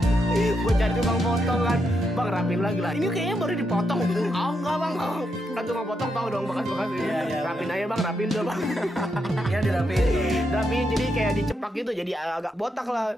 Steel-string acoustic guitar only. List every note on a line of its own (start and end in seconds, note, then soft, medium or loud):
0.00 2.00 A#2 medium
0.00 0.35 F3 medium
0.00 0.68 D4 medium
0.35 1.69 F3 medium
0.68 1.35 D4 medium
1.02 2.09 A#3 medium
1.36 2.02 D4 medium
1.69 2.35 F3 medium
2.02 4.01 A#2 medium
2.02 2.68 D4 medium
2.36 3.69 F3 medium
2.69 3.35 D4 medium
3.02 4.08 A#3 medium
3.35 4.08 D4 medium
3.69 4.00 F3 medium
4.01 5.99 F3 medium
4.01 4.66 C5 medium
4.34 5.66 D4 medium
4.67 5.32 C5 medium
5.00 6.05 A4 medium
5.33 6.00 C5 medium
5.67 6.06 D4 medium
5.99 7.97 C3 medium
5.99 6.65 C5 medium
6.32 7.63 C4 medium
6.65 7.29 C5 medium
6.98 8.04 E4 medium
7.30 7.96 C5 medium
7.63 8.29 C4 medium
7.96 9.96 F3 medium
7.96 8.62 A4 medium
8.30 9.62 C4 medium
8.63 9.29 A4 medium
8.97 10.03 F4 medium
9.30 9.96 A4 medium
9.63 10.30 C4 medium
9.96 11.52 D3 medium
9.96 10.63 A4 medium
10.31 11.52 C4 medium
10.64 11.30 A4 medium
10.97 11.52 D4 medium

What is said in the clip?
Gue cari tukang potong kan. Bang rapin lagi lah. Ini kayaknya baru dipotong. Oh enggak bang. Kan tukang potong tahu dong bekas-bekas ini Iya, iya, rapin aja bang rapin dong bang. Kira dirapiin tuh. rapin jadi kayak dicepak gitu jadi agak botak lah.